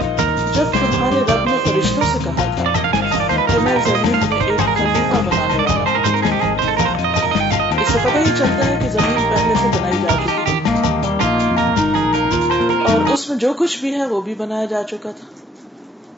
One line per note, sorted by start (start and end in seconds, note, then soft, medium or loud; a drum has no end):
0.00 0.17 A#1 medium
0.00 0.19 D#3 medium
0.00 0.75 A#3 medium
0.00 0.57 D#4 medium
0.00 0.20 F4 medium
0.00 kick medium
0.00 closed hi-hat soft
0.00 low conga medium
0.18 0.36 D#2 loud
0.18 1.28 D#3 medium
0.18 0.70 A#4 medium
0.18 muted clean electric guitar stroke medium
0.18 kick medium
0.18 closed hi-hat medium
0.18 muted conga medium
0.18 high conga medium
0.18 shekere loud
0.28 low conga medium
0.37 0.71 A#1 medium
0.37 muted clean electric guitar stroke medium
0.37 closed hi-hat soft
0.37 shekere soft
0.46 shekere soft
0.54 1.64 D#4 medium
0.54 closed hi-hat soft
0.54 muted conga medium
0.54 high conga medium
0.54 shekere medium
0.65 low conga medium
0.73 1.07 C2 medium
0.73 2.60 A#3 medium
0.73 0.92 G4 medium
0.73 1.25 C5 medium
0.73 snare medium
0.73 closed hi-hat medium
0.73 shekere soft
0.84 low conga soft
0.84 shekere soft
0.92 1.10 G4 medium
0.92 closed hi-hat soft
0.92 muted conga medium
0.92 high conga medium
0.92 low conga medium
0.92 shekere medium
1.11 1.19 G2 medium
1.11 1.29 G4 medium
1.11 snare soft
1.11 closed hi-hat soft
1.11 low conga soft
1.28 1.46 C2 medium
1.28 1.81 D#3 medium
1.28 1.46 G4 medium
1.28 1.46 D5 medium
1.28 kick medium
1.28 closed hi-hat medium
1.28 muted conga medium
1.28 high conga medium
1.28 low conga medium
1.28 shekere medium
1.46 1.56 F4 medium
1.46 1.98 C5 medium
1.46 closed hi-hat medium
1.46 high conga medium
1.56 2.39 G4 medium
1.65 1.82 D#3 medium
1.65 1.74 C4 medium
1.65 closed hi-hat soft
1.65 high conga medium
1.65 shekere medium
1.74 2.39 D#4 soft
1.82 1.92 A#1 medium
1.82 2.01 D#3 medium
1.82 snare medium
1.82 closed hi-hat medium
1.82 high conga medium
2.01 2.36 D#2 medium
2.01 2.19 D3 medium
2.01 2.13 A#4 medium
2.01 closed hi-hat soft
2.01 low conga medium
2.01 shekere medium
2.19 2.38 C3 medium
2.19 closed hi-hat soft
2.19 low conga medium
2.37 2.56 A#1 loud
2.37 2.94 A#2 medium
2.37 3.13 F4 medium
2.37 kick medium
2.37 closed hi-hat medium
2.37 muted conga medium
2.37 high conga medium
2.37 low agogo medium
2.37 shekere medium
2.47 low conga medium
2.57 2.91 F2 medium
2.57 2.68 C4 medium
2.57 closed hi-hat soft
2.66 2.95 D#4 soft
2.66 2.75 D5 medium
2.74 3.87 A#3 medium
2.74 2.84 D#5 medium
2.74 closed hi-hat soft
2.74 muted conga medium
2.74 high conga medium
2.74 low agogo medium
2.74 shekere medium
2.84 2.93 F5 medium
2.84 low conga medium
2.93 3.27 G1 medium
2.93 4.03 D#3 medium
2.93 3.04 C4 medium
2.93 3.02 G#5 loud
2.93 snare medium
2.93 closed hi-hat medium
2.93 low conga soft
3.02 3.31 D#4 soft
3.02 3.12 F5 medium
3.11 3.49 F4 medium
3.11 3.20 D#5 medium
3.11 closed hi-hat soft
3.11 muted conga medium
3.11 high conga medium
3.11 low conga medium
3.11 low agogo medium
3.11 shekere medium
3.20 3.29 D5 medium
3.29 3.39 D#2 medium
3.29 3.70 D#4 medium
3.29 3.38 C5 medium
3.29 snare soft
3.29 closed hi-hat soft
3.29 low agogo medium
3.38 3.47 B4 medium
3.47 3.66 G1 medium
3.47 4.04 A#2 medium
3.47 4.23 F4 medium
3.47 3.57 A#4 medium
3.47 kick medium
3.47 closed hi-hat medium
3.47 muted conga medium
3.47 high conga medium
3.47 low conga medium
3.47 shekere medium
3.57 3.67 D#4 medium
3.57 low conga soft
3.57 shekere soft
3.66 4.05 D#4 medium
3.66 3.76 G4 medium
3.66 closed hi-hat soft
3.66 low agogo medium
3.76 3.85 A#4 medium
3.76 low conga medium
3.85 4.03 A#2 medium
3.85 4.62 A#3 medium
3.85 3.94 C5 medium
3.85 closed hi-hat soft
3.85 muted conga medium
3.85 high conga medium
3.85 shekere medium
3.95 4.04 D#5 medium
3.95 shekere soft
4.04 4.13 F2 medium
4.04 5.12 D#3 medium
4.04 4.13 C4 medium
4.04 muted clean electric guitar stroke loud
4.04 snare medium
4.04 closed hi-hat medium
4.04 low conga soft
4.04 low agogo medium
4.13 4.41 D#4 medium
4.13 4.22 F5 medium
4.13 low conga medium
4.21 4.55 G1 medium
4.21 muted clean electric guitar stroke medium
4.21 closed hi-hat medium
4.21 muted conga medium
4.21 high conga medium
4.21 low conga soft
4.21 low agogo medium
4.21 shekere medium
4.32 4.41 D5 medium
4.40 4.78 D#4 medium
4.40 4.50 C5 medium
4.40 kick medium
4.40 closed hi-hat soft
4.40 low conga medium
4.50 4.59 A#4 medium
4.58 4.76 G#1 loud
4.58 5.68 G#2 medium
4.58 5.33 G#4 medium
4.58 4.67 C5 medium
4.58 kick medium
4.58 closed hi-hat medium
4.58 muted conga medium
4.58 high conga medium
4.58 low agogo medium
4.58 shekere medium
4.67 4.76 A#4 medium
4.67 low conga medium
4.76 5.11 D#2 medium
4.76 5.13 D#4 medium
4.76 4.84 G#4 medium
4.76 closed hi-hat medium
4.86 5.20 G#4 medium
4.95 5.12 C4 medium
4.95 closed hi-hat medium
4.95 muted conga medium
4.95 high conga medium
4.95 low conga soft
4.95 low agogo medium
4.95 shekere medium
5.05 low conga medium
5.13 5.48 F1 medium
5.13 6.23 D#3 medium
5.13 5.24 C4 medium
5.13 snare medium
5.13 closed hi-hat medium
5.13 low conga soft
5.23 5.50 D#4 soft
5.23 low conga soft
5.31 5.58 C5 medium
5.31 muted clean electric guitar stroke medium
5.31 closed hi-hat soft
5.31 muted conga medium
5.31 high conga medium
5.31 low conga medium
5.31 low agogo medium
5.31 shekere medium
5.42 low conga soft
5.49 5.60 C2 medium
5.49 5.87 D#4 medium
5.49 snare soft
5.49 closed hi-hat soft
5.49 low agogo medium
5.59 5.67 D5 medium
5.67 5.86 F1 medium
5.67 6.77 G#2 medium
5.67 6.77 G#4 medium
5.67 5.76 D#5 medium
5.67 kick medium
5.67 closed hi-hat medium
5.67 muted conga medium
5.67 high conga medium
5.67 low conga medium
5.67 shekere medium
5.76 5.86 D5 medium
5.76 low conga soft
5.86 5.97 C4 medium
5.86 5.96 C5 medium
5.86 closed hi-hat soft
5.86 low agogo medium
5.95 6.24 D#4 soft
5.95 6.05 A#4 medium
5.95 low conga medium
6.04 6.23 G#2 medium
6.04 6.78 C4 medium
6.04 6.14 C5 loud
6.04 closed hi-hat soft
6.04 muted conga medium
6.04 high conga medium
6.04 shekere medium
6.14 6.22 A#4 medium
6.14 shekere soft
6.22 6.33 D#2 medium
6.22 7.34 D#3 medium
6.22 6.44 D#4 medium
6.22 6.31 G#4 medium
6.22 snare medium
6.22 closed hi-hat medium
6.22 low agogo medium
6.32 6.41 G4 medium
6.32 low conga medium
6.41 6.76 G#1 medium
6.41 6.62 D#4 medium
6.41 6.52 G#4 medium
6.41 closed hi-hat soft
6.41 muted conga medium
6.41 high conga medium
6.41 low conga soft
6.41 low agogo medium
6.59 6.69 C5 medium
6.59 closed hi-hat soft
6.59 low conga medium
6.63 6.82 D#4 medium
6.68 6.76 A4 medium
6.77 6.96 A#1 loud
6.77 7.34 A#2 medium
6.77 7.53 F4 medium
6.77 6.87 A#4 medium
6.77 kick medium
6.77 closed hi-hat medium
6.77 muted conga medium
6.77 high conga medium
6.77 low agogo medium
6.77 shekere medium
6.85 6.94 C5 medium
6.85 low conga medium
6.95 7.32 F2 medium
6.95 7.35 D#4 medium
6.95 muted clean electric guitar stroke medium
6.95 closed hi-hat soft
7.04 7.13 D#5 medium
7.14 7.24 D#5 loud
7.14 closed hi-hat medium
7.14 muted conga medium
7.14 high conga medium
7.14 low conga soft
7.14 low agogo medium
7.14 shekere medium
7.22 7.33 A#4 medium
7.22 low conga medium
7.31 7.68 G1 medium
7.31 8.45 D#3 medium
7.31 7.40 D#5 medium
7.31 snare medium
7.31 closed hi-hat medium
7.36 7.72 D#4 medium
7.40 7.50 G5 loud
7.40 low conga soft
7.50 7.90 F4 medium
7.50 7.59 F5 medium
7.50 closed hi-hat medium
7.50 muted conga medium
7.50 low conga medium
7.50 low agogo medium
7.50 shekere medium
7.60 7.70 D#5 medium
7.71 7.79 D#2 medium
7.71 7.82 C4 medium
7.71 closed hi-hat soft
7.71 low agogo medium
7.78 8.08 D#4 soft
7.78 7.88 C5 medium
7.87 8.06 G1 medium
7.87 8.45 A#2 medium
7.87 7.97 A#4 medium
7.87 kick medium
7.87 closed hi-hat medium
7.87 muted conga medium
7.87 high conga medium
7.87 low conga medium
7.87 shekere loud
7.92 9.01 F4 medium
7.97 8.06 G#4 medium
7.97 low conga soft
7.97 shekere soft
8.06 8.47 D#4 medium
8.06 8.16 G4 medium
8.06 closed hi-hat medium
8.06 low agogo medium
8.15 8.25 F#4 medium
8.15 low conga medium
8.25 8.44 A#2 medium
8.25 9.00 A#3 medium
8.25 8.77 F4 medium
8.25 closed hi-hat medium
8.25 muted conga medium
8.25 high conga medium
8.25 shekere loud
8.36 shekere soft
8.44 8.53 F2 medium
8.44 8.99 D#3 medium
8.44 8.64 D#4 medium
8.44 snare medium
8.44 closed hi-hat medium
8.44 low conga soft
8.44 low agogo medium
8.52 low conga medium
8.62 8.97 A#1 medium
8.62 9.01 D#4 medium
8.62 closed hi-hat medium
8.62 muted conga medium
8.62 high conga medium
8.62 low conga soft
8.62 low agogo medium
8.62 shekere medium
8.81 kick medium
8.81 closed hi-hat soft
8.81 low conga medium
8.98 9.17 D#2 loud
8.98 10.09 D#3 medium
8.98 9.53 A#3 medium
8.98 9.36 D#4 medium
8.98 9.17 D#5 medium
8.98 kick medium
8.98 closed hi-hat medium
8.98 muted conga medium
8.98 high conga medium
8.98 low agogo medium
8.98 shekere medium
9.02 9.17 G4 medium
9.09 low conga medium
9.09 shekere soft
9.17 9.52 A#1 loud
9.17 9.54 G4 medium
9.17 9.69 A#4 medium
9.17 closed hi-hat soft
9.17 shekere soft
9.36 10.29 D#4 medium
9.36 closed hi-hat medium
9.36 muted conga medium
9.36 high conga loud
9.36 low conga soft
9.36 low agogo medium
9.36 shekere medium
9.45 low conga medium
9.54 9.89 C2 medium
9.54 10.65 A#3 medium
9.54 9.72 G4 medium
9.54 snare medium
9.54 closed hi-hat medium
9.54 shekere soft
9.73 9.92 G4 medium
9.73 closed hi-hat soft
9.73 muted conga medium
9.73 high conga medium
9.73 low conga loud
9.73 low agogo medium
9.73 shekere medium
9.92 10.01 G2 medium
9.92 10.09 G4 medium
9.92 snare soft
9.92 closed hi-hat soft
9.92 low agogo medium
9.92 shekere soft
10.01 low conga soft
10.09 10.27 C2 medium
10.09 11.21 D#3 medium
10.09 10.66 G4 medium
10.09 10.18 A#4 medium
10.09 kick medium
10.09 closed hi-hat medium
10.09 muted conga medium
10.09 high conga medium
10.09 low conga loud
10.09 shekere loud
10.18 10.28 G#4 medium
10.28 10.48 D#4 medium
10.28 10.38 G4 loud
10.28 closed hi-hat soft
10.28 low agogo medium
10.38 10.45 F4 medium
10.46 10.65 D#3 medium
10.46 10.57 G4 loud
10.46 closed hi-hat soft
10.46 muted conga medium
10.46 high conga medium
10.46 shekere loud
10.65 10.75 A#1 medium
10.65 11.19 A#3 medium
10.65 11.04 A#3 medium
10.65 snare medium
10.65 closed hi-hat medium
10.65 low agogo medium
10.71 11.06 D#4 medium
10.75 low conga medium
10.75 shekere soft
10.84 11.19 D#2 medium
10.84 11.03 G4 medium
10.84 closed hi-hat medium
10.84 muted conga medium
10.84 high conga medium
10.84 low agogo medium
10.84 shekere medium
11.02 11.21 G3 medium
11.02 11.22 A#3 medium
11.02 11.20 G4 medium
11.02 closed hi-hat soft
11.02 low conga medium
11.02 shekere soft
11.20 11.47 A#1 medium
11.20 11.95 A#2 medium
11.20 11.96 D#3 medium
11.20 11.73 A#3 medium
11.20 11.40 A#3 medium
11.20 11.74 D#4 medium
11.20 11.56 F4 medium
11.20 kick medium
11.20 closed hi-hat medium
11.20 muted conga medium
11.20 high conga medium
11.20 low agogo medium
11.20 shekere medium
11.24 11.58 D#4 medium
11.24 13.16 F4 medium
11.39 11.77 A#3 medium
11.39 closed hi-hat soft
11.39 shekere soft
11.50 11.75 F2 medium
11.57 12.69 D#4 soft
11.57 11.93 A#4 medium
11.57 closed hi-hat soft
11.57 high conga medium
11.57 low agogo medium
11.67 muted conga medium
11.67 low conga medium
11.76 12.02 G1 medium
11.76 12.34 D#4 medium
11.76 muted clean electric guitar stroke medium
11.76 snare medium
11.76 closed hi-hat medium
11.76 shekere medium
11.81 12.39 A#4 medium
11.94 12.13 G#4 medium
11.94 closed hi-hat soft
11.94 high conga medium
11.94 low agogo medium
12.05 12.30 A#1 medium
12.13 12.50 A#3 medium
12.13 12.49 A#4 medium
12.13 closed hi-hat soft
12.13 muted conga medium
12.13 low agogo medium
12.13 shekere soft
12.24 low conga medium
12.31 12.58 D#2 medium
12.31 12.87 A#2 medium
12.31 12.88 F4 loud
12.31 kick medium
12.31 closed hi-hat medium
12.31 high conga medium
12.31 shekere medium
12.39 12.91 A#4 medium
12.39 shekere soft
12.50 13.16 A#3 medium
12.50 12.68 C5 medium
12.50 closed hi-hat soft
12.50 low agogo medium
12.60 12.85 A#2 medium
12.60 muted conga medium
12.69 12.80 C4 medium
12.69 13.05 A#4 medium
12.69 closed hi-hat soft
12.69 high conga medium
12.80 13.16 D#4 soft
12.87 13.05 F2 medium
12.87 13.07 D3 medium
12.87 13.16 D#4 medium
12.87 snare medium
12.87 closed hi-hat medium
12.87 low agogo medium
12.87 shekere medium
12.92 13.16 A#4 medium
13.05 13.16 G#4 medium
13.05 closed hi-hat soft
13.05 muted conga medium
13.05 high conga medium
13.05 low agogo medium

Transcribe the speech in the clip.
جب تمہارے رب نے فرشتوں سے کہا تھا کہ میں زمین میں ایک خلیفہ بنانے والا ہوں اس سے پتا یہ چلتا ہے کہ زمین پہلے سے بنائی جا چکی تھی اور اس میں جو کچھ بھی ہے وہ بھی بنایا جا چکا تھا